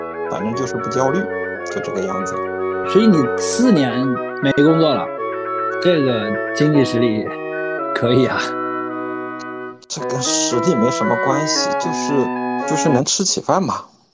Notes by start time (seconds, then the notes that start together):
Already playing: E2 B4 C#6
0.00 G#4 E5
0.12 G#4 G#5
0.25 B4 E5 B5
0.38 G#4 G#5
0.52 F#2 F#4 C#5 C#6
0.66 A4 F#5
0.78 F#4 C#5 E6
0.92 A4 F#5
1.04 F#4 A4 C#5 F#6
1.18 A4 F#5
1.29 F#4 C#5 A6
1.45 A4 F#5
1.55 F2 F4 G#6
1.59 C#5
1.70 G#4 F5
1.82 F4 G#4 C#5
1.96 G#4 F5
2.07 F#2 F#4 C#5 D#6
2.21 A4 F#5
2.33 F#4 C#5 C#6
2.47 A4 F#5
2.57 F#4 C#5 D#6
2.71 A4 F#5
2.84 F#4 C#5 E6
2.98 A4 F#5
3.11 F#4 A4 C#5 D#6
3.25 A4 F#5
3.37 F#4 C#5 C#6
3.50 A4 F#5
3.63 B2 D#4 G#4 D#5 B5
3.77 F#4 F#5
3.88 D#4 D#5 C#6
4.03 F#4 F#5
4.15 D#4 F#4 D#5 D#6
4.28 F#4 F#5
4.40 D#4 D#5 F#6
4.54 F#4 F#5
4.66 C#3 C#4 E4 C#5 E6
4.80 E4 E5
4.92 C#4 G#4 C#5
5.05 E4 E5
5.17 A2 F#4 A4 C#5 C#6
5.30 F#4 A4
5.42 A4 C#5 E6
5.56 F#4 A4
5.68 A4 C#5 F#6
5.82 F#4 A4
5.94 A4 C#5 G#6
6.08 F#4 A4
6.20 E4 A4 C#5 A6
6.33 F#4 A4
6.46 A4 C#5
6.59 F#4 A4
6.72 B2 D#4 F#4 D#5 A5
6.99 C#6
7.24 D#3 F#4 D#5 D#6
7.53 F#6
7.78 C#3 E4 E5 E6
8.05 C#6
8.33 B2 D#4 F#4 B4 E6
8.89 F#4 B4 D#6
9.98 B2 B3 B5
10.24 D#3 D#4 D#6
10.50 E3 E4 B5 E6
11.03 F#3 F#4 F#6
11.29 D#3 D#4 D#6
11.54 C#3 C#4 G#5 C#6
11.81 B2 B3 B5
12.09 A5
12.36 G#5
12.60 C#3 C#4 C#6
12.86 B2 B3 B5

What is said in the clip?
反正就是不焦虑，就这个样子。所以你四年没工作了，这个经济实力可以啊？这跟实力没什么关系，就是就是能吃起饭嘛。